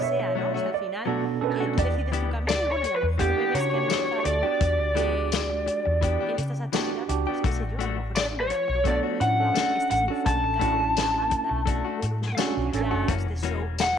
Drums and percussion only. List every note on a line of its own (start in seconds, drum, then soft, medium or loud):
1.78 kick loud
1.78 closed hi-hat medium
2.13 closed hi-hat medium
2.49 snare loud
2.49 closed hi-hat medium
2.49 tambourine loud
2.84 closed hi-hat medium
3.19 kick medium
3.19 closed hi-hat medium
3.55 closed hi-hat medium
3.90 snare medium
3.90 closed hi-hat medium
3.90 tambourine medium
4.25 closed hi-hat medium
4.61 kick loud
4.61 closed hi-hat medium
4.96 closed hi-hat medium
5.32 snare medium
5.32 closed hi-hat medium
5.32 tambourine loud
5.67 closed hi-hat medium
6.02 kick medium
6.02 closed hi-hat medium
6.38 closed hi-hat medium
6.73 snare medium
6.73 closed hi-hat medium
6.73 tambourine loud
7.09 closed hi-hat medium
7.44 kick loud
7.44 closed hi-hat medium
7.80 closed hi-hat medium
8.16 snare loud
8.16 closed hi-hat medium
8.16 tambourine loud
8.50 closed hi-hat soft
8.85 kick medium
8.85 closed hi-hat medium
9.21 closed hi-hat medium
9.55 snare medium
9.55 closed hi-hat medium
9.55 tambourine medium
9.90 closed hi-hat soft
10.26 kick loud
10.26 closed hi-hat medium
10.61 kick medium
10.61 closed hi-hat medium
10.97 snare medium
10.97 closed hi-hat medium
10.97 tambourine medium
11.31 kick medium
11.31 closed hi-hat medium
11.67 kick medium
11.67 closed hi-hat medium
12.02 closed hi-hat medium
12.22 snare soft
12.38 snare medium
12.38 closed hi-hat medium
12.38 tambourine medium
12.73 closed hi-hat medium
13.08 kick loud
13.08 closed hi-hat medium
13.43 closed hi-hat medium
13.78 snare medium
13.78 closed hi-hat medium
13.78 tambourine loud